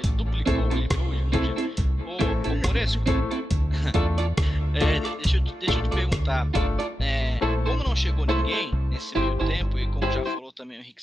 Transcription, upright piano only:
X:1
M:4/4
L:1/16
Q:"Swing 16ths" 1/4=69
K:Dm
V:1 name="Upright piano"
z2 [A,CEA] z3 [A,CEA] [EA] z2 [A,CEA] [EA] z2 [A,CEA] [EA] | z2 [A,DFA] z3 [A,DFA] [FA] z2 [A,DFA] [FA] z2 [A,DFA] [FA] | z2 [A,CEA] z3 [A,CEA] [EA] z2 [G,CEG] [EG] z2 [G,CEG] z |]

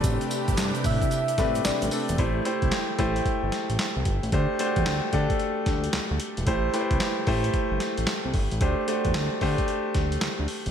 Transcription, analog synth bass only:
X:1
M:4/4
L:1/16
Q:"Swing 16ths" 1/4=112
K:Am
V:1 name="Analog synth bass" clef=bass
A,,, z2 G,,, G,, z A,, z3 A,,2 A,,, A,,, z E,,, | A,,,2 z C,, z2 A,,,2 z G,,, z A,,, z C,, G,,, A,,, | D,, z2 E,, D,, z D, z3 D,,2 D,, D,, z E,,, | A,,,2 z C,, z2 A,,,2 z G,,, z A,,, z C,, G,,, A,,, |
D,, z2 E,, D,, z D, z3 D,,2 D,, D,, z E,,, |]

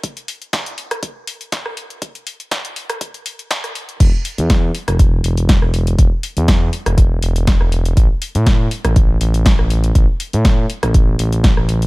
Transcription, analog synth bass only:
X:1
M:4/4
L:1/16
Q:"Swing 16ths" 1/4=121
K:Am
V:1 name="Analog synth bass" clef=bass
z16 | z16 | E,,, z2 E,,3 z E,,,3 E,,,3 E,,,3 | E,,, z2 E,,3 z E,,,3 E,,,3 E,,,3 |
A,,, z2 A,,3 z A,,,3 A,,,3 A,,,3 | A,,, z2 A,,3 z A,,,3 A,,,3 A,,,3 |]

